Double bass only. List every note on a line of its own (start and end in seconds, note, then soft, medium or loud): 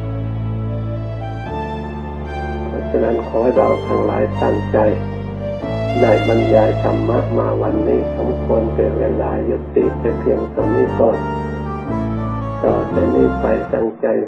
0.00 1.36 A1 medium
1.46 3.45 D2 medium
3.55 5.51 G1 medium
5.62 7.58 A1 loud
7.68 9.69 D2 medium
9.79 10.54 D2 medium
10.58 10.80 A1 medium
10.84 11.06 G1 medium
11.10 11.84 D2 medium
11.87 12.61 A1 medium
12.65 12.87 E1 medium
12.91 13.13 F2 medium
13.17 13.67 C2 medium
13.67 13.84 D#2 medium